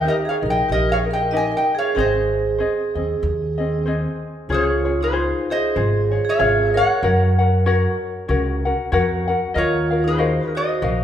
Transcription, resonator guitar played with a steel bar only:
0, 0, Header, 1, 2, 480
1, 0, Start_track
1, 0, Key_signature, -4, "major"
1, 0, Tempo, 632911
1, 1488, Time_signature, 4, 2, 24, 8
1, 3410, Key_signature, -5, "major"
1, 8367, End_track
2, 0, Start_track
2, 0, Title_t, "Resonator guitar played with a steel bar"
2, 0, Program_c, 0, 25
2, 62, Note_on_c, 0, 75, 82
2, 74, Note_on_c, 0, 70, 66
2, 103, Note_off_c, 0, 75, 0
2, 114, Note_off_c, 0, 70, 0
2, 219, Note_on_c, 0, 77, 78
2, 229, Note_on_c, 0, 73, 60
2, 260, Note_off_c, 0, 77, 0
2, 269, Note_off_c, 0, 73, 0
2, 381, Note_on_c, 0, 79, 84
2, 389, Note_on_c, 0, 75, 64
2, 523, Note_off_c, 0, 79, 0
2, 527, Note_off_c, 0, 75, 0
2, 546, Note_on_c, 0, 75, 96
2, 560, Note_on_c, 0, 70, 67
2, 693, Note_off_c, 0, 70, 0
2, 697, Note_on_c, 0, 77, 97
2, 701, Note_off_c, 0, 75, 0
2, 706, Note_on_c, 0, 73, 68
2, 739, Note_off_c, 0, 77, 0
2, 746, Note_off_c, 0, 73, 0
2, 860, Note_on_c, 0, 79, 84
2, 870, Note_on_c, 0, 75, 66
2, 1008, Note_off_c, 0, 75, 0
2, 1018, Note_off_c, 0, 79, 0
2, 1036, Note_on_c, 0, 80, 90
2, 1047, Note_on_c, 0, 75, 60
2, 1178, Note_off_c, 0, 75, 0
2, 1186, Note_off_c, 0, 80, 0
2, 1189, Note_on_c, 0, 79, 80
2, 1199, Note_on_c, 0, 75, 57
2, 1333, Note_off_c, 0, 75, 0
2, 1343, Note_off_c, 0, 79, 0
2, 1354, Note_on_c, 0, 77, 85
2, 1358, Note_on_c, 0, 73, 69
2, 1493, Note_off_c, 0, 73, 0
2, 1504, Note_on_c, 0, 75, 79
2, 1505, Note_off_c, 0, 77, 0
2, 1516, Note_on_c, 0, 72, 57
2, 2907, Note_off_c, 0, 75, 0
2, 2913, Note_off_c, 0, 72, 0
2, 3430, Note_on_c, 0, 68, 59
2, 3445, Note_on_c, 0, 73, 83
2, 3771, Note_off_c, 0, 68, 0
2, 3811, Note_on_c, 0, 68, 59
2, 3815, Note_off_c, 0, 73, 0
2, 3820, Note_on_c, 0, 72, 76
2, 4149, Note_off_c, 0, 68, 0
2, 4171, Note_off_c, 0, 72, 0
2, 4180, Note_on_c, 0, 72, 68
2, 4186, Note_on_c, 0, 75, 89
2, 4724, Note_off_c, 0, 72, 0
2, 4768, Note_off_c, 0, 75, 0
2, 4771, Note_on_c, 0, 73, 76
2, 4775, Note_on_c, 0, 77, 97
2, 5110, Note_off_c, 0, 73, 0
2, 5133, Note_off_c, 0, 77, 0
2, 5136, Note_on_c, 0, 78, 105
2, 5140, Note_on_c, 0, 73, 77
2, 6058, Note_off_c, 0, 78, 0
2, 6060, Note_off_c, 0, 73, 0
2, 7259, Note_on_c, 0, 70, 59
2, 7266, Note_on_c, 0, 73, 86
2, 7603, Note_off_c, 0, 70, 0
2, 7641, Note_on_c, 0, 72, 87
2, 7643, Note_off_c, 0, 73, 0
2, 7646, Note_on_c, 0, 68, 60
2, 7985, Note_off_c, 0, 68, 0
2, 8003, Note_off_c, 0, 72, 0
2, 8013, Note_on_c, 0, 72, 65
2, 8017, Note_on_c, 0, 75, 95
2, 8367, Note_off_c, 0, 72, 0
2, 8367, Note_off_c, 0, 75, 0
2, 8367, End_track
0, 0, End_of_file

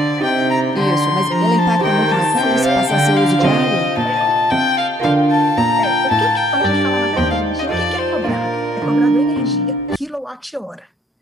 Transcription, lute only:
0, 0, Header, 1, 2, 480
1, 0, Start_track
1, 0, Tempo, 534283
1, 208, Time_signature, 3, 2, 24, 8
1, 6446, Tempo, 549451
1, 8876, End_track
2, 0, Start_track
2, 0, Title_t, "Lute"
2, 0, Program_c, 0, 24
2, 0, Note_on_c, 0, 50, 43
2, 0, Note_on_c, 0, 62, 36
2, 0, Note_on_c, 0, 67, 38
2, 0, Note_on_c, 0, 70, 36
2, 154, Note_off_c, 0, 62, 0
2, 160, Note_off_c, 0, 67, 0
2, 167, Note_off_c, 0, 70, 0
2, 172, Note_off_c, 0, 50, 0
2, 177, Note_on_c, 0, 63, 39
2, 185, Note_on_c, 0, 67, 39
2, 212, Note_on_c, 0, 48, 43
2, 658, Note_off_c, 0, 48, 0
2, 694, Note_on_c, 0, 50, 46
2, 1138, Note_off_c, 0, 50, 0
2, 1170, Note_on_c, 0, 53, 44
2, 1601, Note_off_c, 0, 63, 0
2, 1605, Note_off_c, 0, 67, 0
2, 1608, Note_on_c, 0, 60, 41
2, 1615, Note_off_c, 0, 53, 0
2, 1624, Note_on_c, 0, 67, 41
2, 1649, Note_on_c, 0, 51, 45
2, 2092, Note_off_c, 0, 51, 0
2, 2123, Note_on_c, 0, 48, 45
2, 2570, Note_off_c, 0, 48, 0
2, 2608, Note_on_c, 0, 50, 47
2, 3032, Note_off_c, 0, 60, 0
2, 3040, Note_off_c, 0, 67, 0
2, 3045, Note_on_c, 0, 60, 43
2, 3053, Note_off_c, 0, 50, 0
2, 3058, Note_on_c, 0, 65, 45
2, 3070, Note_on_c, 0, 69, 42
2, 3085, Note_on_c, 0, 48, 52
2, 3534, Note_off_c, 0, 48, 0
2, 3570, Note_on_c, 0, 46, 49
2, 4016, Note_off_c, 0, 46, 0
2, 4054, Note_on_c, 0, 48, 49
2, 4473, Note_off_c, 0, 60, 0
2, 4479, Note_off_c, 0, 65, 0
2, 4485, Note_off_c, 0, 69, 0
2, 4487, Note_on_c, 0, 58, 45
2, 4495, Note_off_c, 0, 48, 0
2, 4499, Note_on_c, 0, 65, 46
2, 4515, Note_on_c, 0, 70, 45
2, 4526, Note_on_c, 0, 50, 51
2, 4970, Note_off_c, 0, 50, 0
2, 5007, Note_on_c, 0, 46, 47
2, 5448, Note_off_c, 0, 46, 0
2, 5488, Note_on_c, 0, 45, 45
2, 5907, Note_off_c, 0, 58, 0
2, 5913, Note_off_c, 0, 65, 0
2, 5921, Note_off_c, 0, 70, 0
2, 5927, Note_on_c, 0, 62, 43
2, 5930, Note_off_c, 0, 45, 0
2, 5939, Note_on_c, 0, 67, 44
2, 5952, Note_on_c, 0, 70, 42
2, 5963, Note_on_c, 0, 43, 46
2, 6400, Note_off_c, 0, 62, 0
2, 6404, Note_on_c, 0, 63, 37
2, 6408, Note_off_c, 0, 67, 0
2, 6409, Note_off_c, 0, 43, 0
2, 6419, Note_on_c, 0, 67, 40
2, 6425, Note_off_c, 0, 70, 0
2, 6433, Note_on_c, 0, 72, 40
2, 6444, Note_on_c, 0, 39, 45
2, 6872, Note_off_c, 0, 63, 0
2, 6883, Note_on_c, 0, 63, 35
2, 6884, Note_off_c, 0, 39, 0
2, 6891, Note_off_c, 0, 67, 0
2, 6895, Note_on_c, 0, 65, 37
2, 6900, Note_off_c, 0, 72, 0
2, 6906, Note_on_c, 0, 69, 38
2, 6921, Note_on_c, 0, 41, 40
2, 7359, Note_off_c, 0, 63, 0
2, 7362, Note_on_c, 0, 62, 36
2, 7364, Note_off_c, 0, 65, 0
2, 7367, Note_off_c, 0, 41, 0
2, 7375, Note_on_c, 0, 65, 36
2, 7379, Note_off_c, 0, 69, 0
2, 7389, Note_on_c, 0, 70, 34
2, 7401, Note_on_c, 0, 46, 40
2, 7847, Note_off_c, 0, 46, 0
2, 7882, Note_on_c, 0, 50, 40
2, 8328, Note_off_c, 0, 50, 0
2, 8364, Note_on_c, 0, 48, 38
2, 8792, Note_off_c, 0, 62, 0
2, 8799, Note_off_c, 0, 65, 0
2, 8806, Note_off_c, 0, 70, 0
2, 8812, Note_off_c, 0, 48, 0
2, 8813, Note_on_c, 0, 62, 37
2, 8824, Note_on_c, 0, 67, 39
2, 8837, Note_on_c, 0, 70, 36
2, 8848, Note_on_c, 0, 43, 40
2, 8876, Note_off_c, 0, 43, 0
2, 8876, Note_off_c, 0, 62, 0
2, 8876, Note_off_c, 0, 67, 0
2, 8876, Note_off_c, 0, 70, 0
2, 8876, End_track
0, 0, End_of_file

